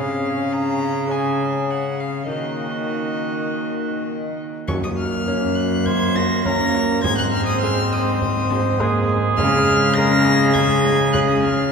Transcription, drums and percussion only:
4.68 frame drum
5.86 frame drum
6.15 frame drum
6.45 frame drum
6.75 frame drum
7.04 frame drum
8.21 frame drum
8.51 frame drum
8.80 frame drum
9.09 frame drum
9.38 frame drum
10.55 frame drum
10.85 frame drum
11.14 frame drum
11.43 frame drum

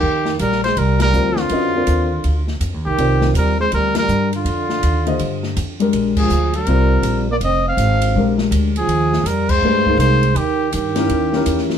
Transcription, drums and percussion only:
0.25 snare
0.39 hi-hat pedal, ride
0.52 snare
0.64 snare, ride
0.77 ride
1.00 snare, ride
1.13 hi-hat pedal
1.36 snare
1.49 ride
1.87 hi-hat pedal, ride
2.24 ride
2.48 snare
2.61 hi-hat pedal, ride
2.98 ride
3.21 snare
3.35 hi-hat pedal, ride
3.72 ride
3.95 snare, ride
4.08 hi-hat pedal
4.33 ride
4.46 ride
4.70 snare
4.83 hi-hat pedal, ride
5.07 ride
5.19 ride
5.43 snare
5.57 hi-hat pedal, ride
5.80 ride
5.93 ride
6.17 kick, crash
6.30 hi-hat pedal
6.54 ride
6.67 ride
7.03 hi-hat pedal, ride
7.41 ride
7.78 hi-hat pedal, ride
8.02 ride
8.38 snare
8.52 hi-hat pedal, ride
8.76 ride
8.89 ride
9.13 snare
9.26 hi-hat pedal, ride
9.49 kick, crash
9.86 kick
10.00 hi-hat pedal, ride
10.23 ride
10.36 ride
10.73 hi-hat pedal, ride
10.96 snare, ride
11.10 ride
11.33 snare
11.46 hi-hat pedal, ride
11.58 snare
11.70 snare

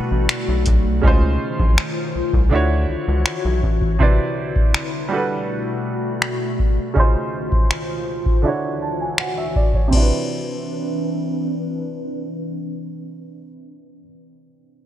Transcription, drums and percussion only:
0.29 finger snap, closed hi-hat
0.66 kick, closed hi-hat
1.04 kick
1.60 kick
1.78 finger snap
2.33 kick
3.26 finger snap
3.63 kick
3.82 kick
4.00 kick
4.56 kick
4.74 finger snap
6.22 finger snap
6.60 kick
6.96 kick
7.52 kick
7.71 finger snap
8.26 kick
9.18 finger snap
9.56 kick
9.74 kick
9.93 kick, crash

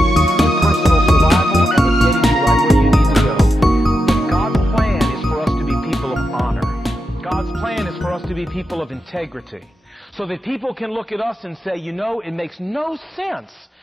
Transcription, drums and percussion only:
0.17 closed hi-hat
0.28 closed hi-hat
0.39 snare, closed hi-hat
0.62 closed hi-hat
0.74 closed hi-hat
0.85 kick, closed hi-hat
1.08 kick, closed hi-hat
1.20 closed hi-hat
1.32 snare, clap, closed hi-hat
1.55 closed hi-hat
1.66 closed hi-hat
1.78 kick, closed hi-hat
2.01 closed hi-hat
2.12 closed hi-hat
2.24 snare, closed hi-hat
2.47 closed hi-hat
2.59 closed hi-hat
2.70 kick, closed hi-hat
2.93 kick, closed hi-hat
3.05 closed hi-hat
3.16 snare, clap, closed hi-hat
3.39 kick, open hi-hat
3.51 closed hi-hat
3.62 kick
4.08 snare
4.55 kick
4.78 kick
5.01 snare
5.47 kick
5.93 snare
6.39 kick
6.62 kick
6.85 snare
7.32 kick
7.78 snare
8.24 kick
8.47 kick
8.70 snare
9.16 kick
9.62 snare
10.09 kick
10.32 kick
10.55 snare
10.78 kick

